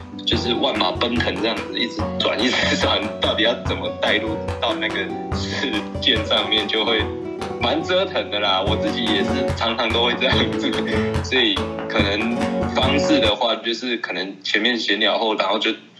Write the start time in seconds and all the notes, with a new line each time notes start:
Already playing: G3 B3 B4
0.11 G3 B3 D4 G4
0.32 E2 B2 E3 G3 B3 F#4 G4, cajon bass
0.38 A#4
0.45 G4
0.54 E3 G3 B3 F#4, cajon slap
0.75 E4, muted nylon-string guitar stroke, cajon slap, clap
0.95 E3 G3 B3 F#4, cajon bass
1.03 B2 E3 G3 B3 F#4
1.07 B2 E3 G3 B3 F#4
1.12 B2 E3 G3 B3 F#4
1.16 E2 B2 E3 G3 B3 F#4, cajon bass, clap
1.37 E3 G3 B3 F#4 A#4, clap
1.57 B4, muted nylon-string guitar stroke, cajon slap, clap
1.78 E3 G3 B3 F#4 B4
1.99 F#2 C#3 F#3 A#3 C#4 F#4 A#4 C#5, cajon bass, cajon slap, clap
2.20 F#3 A#3 C#4 F#4 E5
2.40 F#3 A#3 C#4 F#4, cajon slap, clap
2.47 C#3 F#3 A#3 C#4 F#4
2.52 C#3 F#3 A#3 C#4 F#4
2.56 C#3 F#3 A#3 C#4 F#4
2.61 F#2 C#3 F#3 A#3 C#4 F#4 D5, cajon bass
2.82 C#5, muted nylon-string guitar stroke, cajon bass, cajon slap, clap
3.03 F#3 A#3 C#4 F#4 E5, clap
3.23 F#3 A#3 C#4 F#4 D5, cajon bass, cajon slap, clap
3.43 F#3 A#3 C#4 F#4 E5
3.65 F#2 B2 F#3 B3 C#4 F#4, cajon bass
3.85 F#3 B3 C#4 F#4 C#5, cajon slap
4.06 F#3 B3 C#4 F#4 B4, cajon slap, clap
4.15 B2 F#3 B3 C#4 F#4
4.20 B2 F#3 B3 C#4 F#4
4.24 B2 F#3 B3 C#4 F#4 A#4, cajon bass
4.29 F#2 B2 F#3 B3 C#4 F#4
4.48 B4, muted nylon-string guitar stroke, cajon bass, cajon slap, clap
4.68 B3 C#4 E4 F#4, clap
4.73 F#3
4.90 F#3 B3 C#4 F#4, cajon slap, clap
5.10 F#2 C#4 F#4 G4
5.14 F#3 B3
5.32 G2 D3 G3 B3 D4 G4, cajon bass
5.52 G3 B3 D4 G4 B4, cajon slap
5.73 G3 B3 D4 G4, cajon slap, clap
5.94 B3 D4 G4 D5, cajon bass
5.99 G3
6.15 C#5, muted nylon-string guitar stroke, cajon bass, clap
6.26 B4
6.36 G4, clap
6.44 F#4
6.56 G4, cajon slap, clap
6.65 F#4
6.76 D4 G4
6.80 G3 B3
6.87 F#4
6.99 E2 B2 E3 G3 B3 F#4, cajon bass, cajon slap, clap
7.21 E3 G3 B3 F#4
7.25 E4
7.39 D3 E3 G4, cajon slap, clap
7.43 G3 B3 F#4
7.50 F#4
7.60 E3 G3 B3 F#4, cajon bass
7.64 E3
7.69 G4
7.81 F#2 F#4, muted nylon-string guitar stroke
8.27 C#4
8.46 F#3 A#3 C#4 F#4
8.65 F#2 C#3 F#3 A#3 C#4 F#4, cajon bass
8.87 F#3 A#3 C#4 F#4, clap
9.07 F#3 A#3 C#4 F#4, cajon slap, clap
9.15 C#3 F#3 A#3 C#4 F#4
9.19 C#3 F#3 A#3 C#4 F#4
9.24 C#3 F#3 A#3 C#4 F#4
9.28 F#2 C#3 F#3 A#3 C#4 F#4, cajon bass
9.49 muted nylon-string guitar stroke, cajon bass, clap
9.69 cajon slap, clap
9.90 F#3 A#3 C#4 F#4, cajon bass, cajon slap, clap
10.11 F#3 A#3 C#4 F#4, clap
10.32 A2 C#3 E3 A3 C#4 E4 A4, cajon bass
10.53 E3 A3 C#4 A4, clap
10.73 E3 A3 C#4 E4 A4, cajon slap, clap
10.87 C#3 E3 A3 C#4 A4
10.91 C#3 E3 A3 C#4 E4 A4, cajon bass
10.96 A2 C#3 E3 A3 C#4 A4
11.15 muted nylon-string guitar stroke, cajon bass, clap
11.36 cajon slap, clap
11.57 E3 A3 C#4 E4 A4, cajon bass, cajon slap, clap
11.78 A3 C#4 E4, cajon slap
11.99 muted nylon-string guitar stroke, cajon bass
12.20 F#3 A#3 C#4 F#4, cajon slap, clap
12.30 C#3 F#3 A#3 C#4 F#4
12.35 C#3 F#3 A#3 C#4 F#4
12.39 F#2 C#3 F#3 A#3 C#4 F#4, cajon slap, clap
12.61 F#3 A#3 C#4 F#4, cajon bass
12.74 C#3 F#3 A#3 C#4 F#4
12.79 F#2 C#3 F#3 A#3 C#4 F#4, cajon bass
12.83 F#2 C#3 F#3 A#3 C#4 F#4, clap
13.04 C#4 F#4, cajon slap, clap
13.25 muted nylon-string guitar stroke, cajon bass, cajon slap, clap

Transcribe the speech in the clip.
就是万马奔腾这样子，一直转，一直转，到底要怎么带入到那个事件上面，就会蛮折腾的啦。我自己也是常常都会这样子，所以可能方式的话，就是可能前面闲聊后，然后就